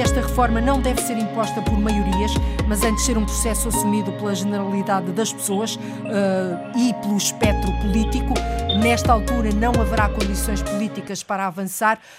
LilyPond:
<<
  \new Staff \with { instrumentName = "Grand piano" } { \time 4/4 \key bes \minor \tempo 4 = 65 des''4 f''8 aes''8 aes''16 bes''8. c'''4 | bes''2.~ bes''8 r8 | aes''4 f''8 ees''8 des''8 c''4 ees''8 | }
  \new Staff \with { instrumentName = "FM electric piano" } { \time 4/4 \key bes \minor << { r1 | r2 r8 ees''8 f''16 bes''8. | r1 | } \\ { <bes, bes des' aes' des''>1 | <bes, bes des' aes' ees''>1 | <bes, bes des' aes' bes'>1 | } >> }
  \new Staff \with { instrumentName = "String section" } { \clef bass \time 4/4 \key bes \minor <des aes des'>1~ | <des aes des'>1 | <des des'>1 | }
  \new Staff \with { instrumentName = "808-style bass" } { \clef bass \time 4/4 \key bes \minor bes,,4 r8. bes,,8 des,16 bes,,16 bes,,4 aes,,16 | r1 | bes,,4~ bes,,16 f,8 bes,,8. bes,,16 bes,,8. r8 | }
  \new DrumStaff \with { instrumentName = "Drums" } \drummode { \time 4/4 <hh bd>16 hh8 hh16 <hh sn>16 hh16 hho16 <hh bd>16 hh16 hh16 <hh bd>16 <hh bd ss>16 <hh sn>16 hh16 hho8 | r4 r4 r4 r4 | <hh bd>16 hh8 hh16 <hh sn>16 hh16 hho16 <hh bd>16 hh16 hh16 <hh bd>16 <hh bd ss>16 <hh sn>16 hh16 hho8 | }
>>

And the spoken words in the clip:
esta reforma não deve ser imposta por maiorias, mas antes ser um processo assumido pela generalidade das pessoas uh, e pelo espectro político. Nesta altura não haverá condições políticas para avançar.